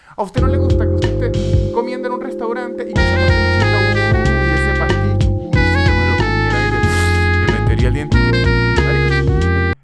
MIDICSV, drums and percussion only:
0, 0, Header, 1, 2, 480
1, 0, Start_track
1, 0, Key_signature, -4, "minor"
1, 0, Tempo, 645161
1, 279, Time_signature, 4, 2, 24, 8
1, 7241, End_track
2, 0, Start_track
2, 0, Title_t, "Drums"
2, 279, Note_on_c, 9, 36, 92
2, 279, Note_on_c, 9, 42, 72
2, 353, Note_off_c, 9, 42, 0
2, 354, Note_off_c, 9, 36, 0
2, 520, Note_on_c, 9, 36, 84
2, 521, Note_on_c, 9, 42, 69
2, 595, Note_off_c, 9, 36, 0
2, 596, Note_off_c, 9, 42, 0
2, 760, Note_on_c, 9, 42, 83
2, 773, Note_on_c, 9, 37, 85
2, 834, Note_off_c, 9, 42, 0
2, 848, Note_off_c, 9, 37, 0
2, 996, Note_on_c, 9, 46, 47
2, 1070, Note_off_c, 9, 46, 0
2, 1141, Note_on_c, 9, 36, 78
2, 1215, Note_off_c, 9, 36, 0
2, 2200, Note_on_c, 9, 36, 104
2, 2201, Note_on_c, 9, 42, 79
2, 2201, Note_on_c, 9, 49, 77
2, 2275, Note_off_c, 9, 36, 0
2, 2275, Note_off_c, 9, 42, 0
2, 2275, Note_off_c, 9, 49, 0
2, 2441, Note_on_c, 9, 36, 90
2, 2443, Note_on_c, 9, 42, 75
2, 2516, Note_off_c, 9, 36, 0
2, 2517, Note_off_c, 9, 42, 0
2, 2680, Note_on_c, 9, 42, 79
2, 2693, Note_on_c, 9, 37, 87
2, 2754, Note_off_c, 9, 42, 0
2, 2768, Note_off_c, 9, 37, 0
2, 2918, Note_on_c, 9, 46, 53
2, 2993, Note_off_c, 9, 46, 0
2, 3061, Note_on_c, 9, 36, 89
2, 3136, Note_off_c, 9, 36, 0
2, 3165, Note_on_c, 9, 42, 92
2, 3240, Note_off_c, 9, 42, 0
2, 3398, Note_on_c, 9, 42, 65
2, 3473, Note_off_c, 9, 42, 0
2, 3537, Note_on_c, 9, 42, 44
2, 3612, Note_off_c, 9, 42, 0
2, 3640, Note_on_c, 9, 42, 70
2, 3648, Note_on_c, 9, 37, 110
2, 3715, Note_off_c, 9, 42, 0
2, 3722, Note_off_c, 9, 37, 0
2, 3875, Note_on_c, 9, 36, 91
2, 3878, Note_on_c, 9, 42, 87
2, 3949, Note_off_c, 9, 36, 0
2, 3953, Note_off_c, 9, 42, 0
2, 4116, Note_on_c, 9, 42, 76
2, 4118, Note_on_c, 9, 36, 107
2, 4191, Note_off_c, 9, 42, 0
2, 4192, Note_off_c, 9, 36, 0
2, 4360, Note_on_c, 9, 36, 90
2, 4361, Note_on_c, 9, 42, 79
2, 4434, Note_off_c, 9, 36, 0
2, 4435, Note_off_c, 9, 42, 0
2, 4600, Note_on_c, 9, 42, 78
2, 4613, Note_on_c, 9, 37, 89
2, 4674, Note_off_c, 9, 42, 0
2, 4688, Note_off_c, 9, 37, 0
2, 4838, Note_on_c, 9, 46, 54
2, 4849, Note_on_c, 9, 37, 35
2, 4913, Note_off_c, 9, 46, 0
2, 4923, Note_off_c, 9, 37, 0
2, 5083, Note_on_c, 9, 42, 88
2, 5158, Note_off_c, 9, 42, 0
2, 5318, Note_on_c, 9, 42, 74
2, 5393, Note_off_c, 9, 42, 0
2, 5458, Note_on_c, 9, 42, 44
2, 5532, Note_off_c, 9, 42, 0
2, 5562, Note_on_c, 9, 42, 77
2, 5569, Note_on_c, 9, 37, 108
2, 5636, Note_off_c, 9, 42, 0
2, 5644, Note_off_c, 9, 37, 0
2, 5705, Note_on_c, 9, 36, 94
2, 5779, Note_off_c, 9, 36, 0
2, 5796, Note_on_c, 9, 36, 93
2, 5801, Note_on_c, 9, 42, 79
2, 5870, Note_off_c, 9, 36, 0
2, 5875, Note_off_c, 9, 42, 0
2, 6039, Note_on_c, 9, 36, 110
2, 6039, Note_on_c, 9, 42, 84
2, 6113, Note_off_c, 9, 36, 0
2, 6114, Note_off_c, 9, 42, 0
2, 6280, Note_on_c, 9, 36, 94
2, 6281, Note_on_c, 9, 42, 75
2, 6354, Note_off_c, 9, 36, 0
2, 6356, Note_off_c, 9, 42, 0
2, 6520, Note_on_c, 9, 42, 86
2, 6534, Note_on_c, 9, 37, 102
2, 6595, Note_off_c, 9, 42, 0
2, 6608, Note_off_c, 9, 37, 0
2, 6758, Note_on_c, 9, 46, 51
2, 6833, Note_off_c, 9, 46, 0
2, 6901, Note_on_c, 9, 36, 91
2, 6975, Note_off_c, 9, 36, 0
2, 7004, Note_on_c, 9, 42, 93
2, 7079, Note_off_c, 9, 42, 0
2, 7241, End_track
0, 0, End_of_file